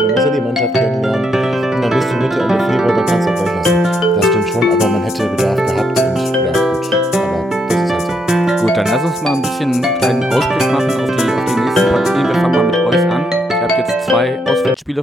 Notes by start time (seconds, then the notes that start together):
Already playing: F3 F4 A4 D5
0.09 D5
0.16 C4 C5
0.56 F5
0.74 C3 E5
1.04 F5
1.13 D5
1.23 E5
1.33 C3 D5
1.43 E5
1.53 C5
1.63 D5
1.72 B4
1.82 C5
1.91 E4 A4
2.01 B4
2.11 C5
2.21 E4
2.30 F4
2.40 E4
2.49 G3 G4
2.59 F4
2.69 A4
2.79 G4
2.89 A4
2.98 G4
3.07 F3, shaker
3.27 D5
3.36 shaker
3.46 A4, shaker
3.65 F3 C5, shaker
3.84 F4, shaker
3.93 shaker
4.02 A4
4.22 G4 A4 C5, shaker
4.42 shaker
4.51 shaker
4.61 F4 A4
4.71 shaker
4.80 C4, shaker
5.09 shaker
5.19 D5, shaker
5.38 C3, shaker
5.58 A4
5.67 shaker
5.77 F4, shaker
5.96 C3 E5, shaker
6.16 C4, shaker
6.26 shaker
6.34 C5
6.54 E4 G4 B4, shaker
6.74 shaker
6.84 shaker
6.92 E4 C5
7.03 shaker
7.13 G3, shaker
7.51 A4, shaker
7.70 F3, shaker
7.89 D5
8.00 shaker
8.09 B4, shaker
8.28 F3 C5, shaker
8.47 F4 D5, shaker
8.57 shaker
8.68 E5
8.85 A4 C5 F5, shaker
9.06 shaker
9.16 shaker
9.26 G5
9.34 shaker
9.44 C4, shaker
9.73 shaker
9.82 D5 F5, shaker
10.02 C3 G5, shaker
10.21 G5
10.31 F5, shaker
10.37 E5 B5, shaker
10.42 A5
10.50 D5
10.60 C3 C5 G5, shaker
10.69 E5
10.79 D5, shaker
10.89 E5, shaker
10.99 D5
11.09 C5
11.18 E4 B4, shaker
11.28 A4, shaker
11.38 G4
11.47 B4, shaker
11.57 A4
11.67 G4
11.76 G3 F4 B4, shaker
11.86 E4
11.96 F4
12.06 G4, shaker
12.15 F4
12.24 E4
12.34 F3
12.53 A4 D5
12.72 B4 D5
12.92 F3 C5
13.11 D5
13.32 D5
13.50 A4 F5
13.69 C5 E5
13.88 C5 D5
14.08 C4 C5
14.46 B4 D5
14.65 C3 C5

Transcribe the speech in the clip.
dann muss er die Mannschaft kennenlernen. Und dann bist du Mitte, Ende Februar, dann kannst du auch gleich lassen. Das stimmt schon, aber man hätte Bedarf gehabt und ja, gut. Aber das ist halt so. Gut, dann lass uns mal ein bisschen einen kleinen Ausblick machen auf die, auf die nächsten Partien. Wir fangen mal mit euch an. Ihr habt jetzt zwei Auswärtsspiele